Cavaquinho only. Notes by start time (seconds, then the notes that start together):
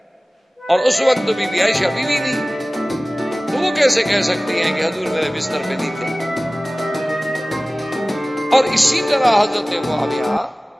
1.15 E4 G4 B4 D5
1.31 G4 B4 D5
1.45 muted cavaquinho stroke
1.57 G4 B4 D5
1.90 G4 B4 D5
2.03 E4 G4 B4 D5
2.17 G4 B4 D5
2.33 F#4 A4 D5 E5
2.48 A4 D5 E5
2.61 muted cavaquinho stroke
2.74 A4 D5 E5
3.04 A4 D5 E5
3.18 F#4 A4 D5 E5
3.31 A4 D5 E5
3.48 F#4 G4 B4 D5
3.63 G4 B4 D5
3.77 muted cavaquinho stroke
3.90 G4 B4 D5
4.21 G4 B4 D5
4.34 F#4 G4 B4 D5
4.47 G4 B4 D5
4.63 D#4 A4 B4 D#5
4.78 A4 B4 D#5
4.91 muted cavaquinho stroke
5.04 A4 B4 D#5
5.36 A4 B4 D#5
5.48 D#4 A4 B4 D#5
5.63 A4 B4 D#5
5.78 D4 G4 B4 E5
5.94 G4 B4 E5
6.07 muted cavaquinho stroke
6.20 G4 B4 E5
6.51 G4 B4 E5
6.64 D4 G4 B4 E5
6.78 G4 B4 E5
6.94 D#4 G4 C5 D#5
7.10 G4 C5 D#5
7.22 muted cavaquinho stroke
7.35 G4 C5 D#5
7.66 G4 C5 D#5
7.79 D#4 G4 C5 D#5
7.93 G4 C5 D#5
8.08 F#4 A4 C5 D5
8.24 A4 C5 D5
8.38 muted cavaquinho stroke
8.50 A4 C5 D5
8.82 A4 C5 D5
8.94 F#4 A4 C5 D5
9.08 A4 C5 D5
9.24 F#4 A4 C5 D5
9.39 A4 C5 D5
9.52 muted cavaquinho stroke
9.66 A4 C5 D5
9.97 A4 C5 D5
10.10 F#4 A4 C5 D5
10.23 A4 C5 D5